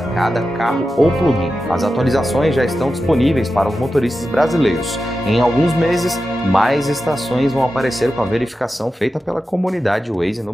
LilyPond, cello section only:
\new Staff \with { instrumentName = "Cello section" } { \time 6/8 \key bes \minor \tempo 4. = 55 f4 des'8 c'8. aes16 bes8 | aes4 f8 a4. | bes2.~ | bes2. | }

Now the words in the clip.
cada carro ou plugin. As atualizações já estão disponíveis para os motoristas brasileiros. Em alguns meses, mais estações vão aparecer com a verificação feita pela comunidade Waze no